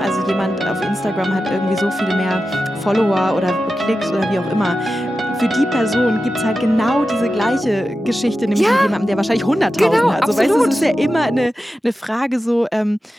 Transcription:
Already playing: grand piano B2 D#3 F#3 B3 C#4, guzheng D#5 F#5
0.07 guzheng C#5
0.18 grand piano B3
0.29 guzheng E5
0.39 grand piano F#3
0.61 grand piano D#3, guzheng F#5
0.82 grand piano C#3, guzheng G#5
1.03 grand piano E3
1.24 grand piano G#3, guzheng F#5
1.46 grand piano C#4, guzheng G#5
1.67 grand piano C#5
1.78 guzheng F#5
1.88 grand piano C#4
1.99 guzheng E5
2.09 grand piano G#3, guzheng F#5
2.31 grand piano E3, guzheng E5
2.52 grand piano C#3, guzheng F#5
2.73 grand piano E3
2.95 grand piano G#3, guzheng E5
3.16 grand piano C#4, guzheng D#5
3.37 grand piano C#5
3.48 guzheng C#5
3.58 grand piano C#4
3.70 guzheng D#5
3.80 grand piano G#3, guzheng E5
4.01 grand piano E3, guzheng D#5
4.22 grand piano B2, guzheng G#5
4.43 grand piano D#3
4.65 grand piano F#3, guzheng F#5
4.86 grand piano B3, guzheng G#5
5.08 grand piano C#4
5.19 guzheng F#5
5.29 grand piano B3
5.39 guzheng E5
5.50 grand piano F#3, guzheng F#5
5.71 grand piano D#3, guzheng E5
5.92 grand piano B2, guzheng F#5
6.14 grand piano D#3
6.35 grand piano F#3, guzheng E5
6.56 grand piano B3, guzheng D#5
6.78 grand piano C#4
6.88 guzheng C#5
6.99 grand piano B3
7.09 guzheng E5
7.20 grand piano F#3
7.41 grand piano D#3, guzheng F#5
7.63 grand piano C#3, guzheng G#4
7.84 grand piano E3
8.05 grand piano G#3, guzheng F#4
8.26 grand piano C#4, guzheng G#4
8.48 grand piano C#5
8.58 guzheng F#4
8.69 grand piano C#4
8.80 guzheng E4
8.90 grand piano G#3, guzheng F#4
9.11 grand piano E3, guzheng E4
9.33 grand piano C#3, guzheng F#4
9.54 grand piano E3
9.75 grand piano G#3, guzheng E4
9.97 grand piano C#4, guzheng D#4
10.18 grand piano C#5
10.29 guzheng C#4
10.39 grand piano C#4
10.50 guzheng D#4
10.60 grand piano G#3, guzheng E4
10.82 grand piano E3, guzheng D#4
11.03 grand piano B2, guzheng G#4
11.24 grand piano D#3

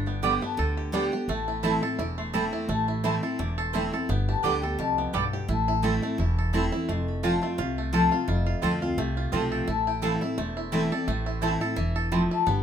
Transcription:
Already playing: upright bass G1, steel-string acoustic guitar G2, five-string banjo D4
0.06 five-string banjo B3, mandolin G5
0.22 steel-string acoustic guitar D3 G3 B3 G4, five-string banjo G3, mandolin B3 G4 D5 G5
0.41 five-string banjo B3, steel-string acoustic guitar B3 G4, mandolin A5
0.57 upright bass D2, steel-string acoustic guitar D3, five-string banjo A4, mandolin G5
0.77 five-string banjo G4
0.92 steel-string acoustic guitar D3 G3 B3 G4, mandolin B3 G4 D5 G5, five-string banjo D4
1.12 steel-string acoustic guitar B3 G4, five-string banjo G4
1.28 upright bass A1, steel-string acoustic guitar A2, five-string banjo A3, mandolin A5
1.48 five-string banjo E4, mandolin B5
1.63 steel-string acoustic guitar E3 A3 C4 E4, mandolin C4 E4 C5 A5 C6, five-string banjo E4
1.82 steel-string acoustic guitar C4 E4, five-string banjo A4
1.99 upright bass E1, steel-string acoustic guitar E2, five-string banjo E4, mandolin D6
2.18 five-string banjo A3, mandolin C6
2.33 steel-string acoustic guitar E3 A3 C4 E4, mandolin C4 E4 C5 A5, five-string banjo A4
2.53 five-string banjo E4
2.69 upright bass A1, steel-string acoustic guitar A2, five-string banjo A3, mandolin A5
2.88 five-string banjo E4, mandolin B5
3.04 steel-string acoustic guitar E3 A3 C4 E4, mandolin C4 E4 C5 A5 C6, five-string banjo E4
3.23 steel-string acoustic guitar C4 E4, five-string banjo A4
3.39 upright bass E1, steel-string acoustic guitar E2, five-string banjo A3, mandolin D6
3.58 five-string banjo A4, mandolin C6
3.73 steel-string acoustic guitar E3 A3 C4 E4, mandolin C4 E4 C5 A5, five-string banjo E4
3.93 steel-string acoustic guitar C4 E4, five-string banjo A4
4.09 upright bass G1, steel-string acoustic guitar G2, five-string banjo B3, mandolin G5
4.28 five-string banjo G4, mandolin A5
4.43 upright bass D2, steel-string acoustic guitar D3 G3 B3 G4, mandolin B3 G4 D5 G5 B5, five-string banjo D4
4.62 steel-string acoustic guitar B3 G4, five-string banjo A4, mandolin B5
4.79 upright bass C2, steel-string acoustic guitar F2, five-string banjo G4, mandolin A5
4.98 five-string banjo B3, mandolin G5
5.13 upright bass B1, steel-string acoustic guitar G2, mandolin B3 G4 D5 F5 G5, five-string banjo A4
5.33 five-string banjo G4, mandolin G5
5.48 upright bass A1, steel-string acoustic guitar A2, five-string banjo E4, mandolin A5
5.68 five-string banjo E4
5.83 steel-string acoustic guitar E3 A3 C4 E4, mandolin C4 E4 C5 A5, five-string banjo A4
6.02 five-string banjo A3, steel-string acoustic guitar C4 E4
6.18 upright bass E1, steel-string acoustic guitar E2, five-string banjo E4
6.39 five-string banjo A4
6.53 steel-string acoustic guitar E3 A3 C4 E4, mandolin C4 E4 C5 A5, five-string banjo E4
6.72 steel-string acoustic guitar C4 E4, five-string banjo E4, mandolin B5
6.89 upright bass F1, steel-string acoustic guitar F2, five-string banjo A3, mandolin C6
7.08 mandolin B5
7.23 steel-string acoustic guitar F3 A3 C4 F4, mandolin C4 F4 C5 A5, five-string banjo F4
7.42 five-string banjo A3, steel-string acoustic guitar C4 F4, mandolin G5
7.58 upright bass C2, steel-string acoustic guitar C3, five-string banjo F4, mandolin F5
7.78 five-string banjo A3
7.93 steel-string acoustic guitar F3 A3 C4 F4, mandolin C4 F4 C5 A5, five-string banjo A4
8.11 steel-string acoustic guitar C4 F4, five-string banjo F4, mandolin F5
8.28 upright bass F1, steel-string acoustic guitar F2, five-string banjo F4, mandolin E5
8.47 five-string banjo F4
8.62 upright bass D2, steel-string acoustic guitar F3 A3 C4 F4, mandolin C4 F4 C5 F5 A5, five-string banjo A4
8.82 steel-string acoustic guitar C4 F4, five-string banjo F4
8.97 upright bass C2, steel-string acoustic guitar C3, five-string banjo A3
9.17 five-string banjo F4
9.32 upright bass B1, steel-string acoustic guitar F3 A3 C4 F4, mandolin C4 F4 C5 A5, five-string banjo F4
9.52 five-string banjo A4, mandolin G5
9.67 upright bass A1, steel-string acoustic guitar A2, five-string banjo E4, mandolin A5
9.87 five-string banjo E4, mandolin G5
10.02 steel-string acoustic guitar E3 A3 C4 E4, mandolin C4 E4 C5 F5 A5, five-string banjo A4
10.21 steel-string acoustic guitar C4 E4, five-string banjo E4, mandolin E5
10.38 upright bass E1, steel-string acoustic guitar E2, five-string banjo A3, mandolin C5
10.57 five-string banjo E4
10.72 steel-string acoustic guitar E3 A3 C4 E4, mandolin C4 E4 C5 E5 A5, five-string banjo E4
10.92 steel-string acoustic guitar C4 E4, five-string banjo A4, mandolin D5
11.07 upright bass A1, steel-string acoustic guitar A2, five-string banjo A3, mandolin C5
11.26 five-string banjo E4
11.42 steel-string acoustic guitar E3 A3 C4 E4, mandolin C4 E4 C5 E5 A5, five-string banjo E4
11.61 steel-string acoustic guitar C4 E4, five-string banjo A4
11.76 upright bass E1, steel-string acoustic guitar E3, five-string banjo E4
11.96 five-string banjo A4
12.12 steel-string acoustic guitar F3, five-string banjo A3, mandolin C4 E4 C5 A5
12.31 five-string banjo E4, mandolin A5
12.46 upright bass G1, steel-string acoustic guitar G3, five-string banjo B3, mandolin B5

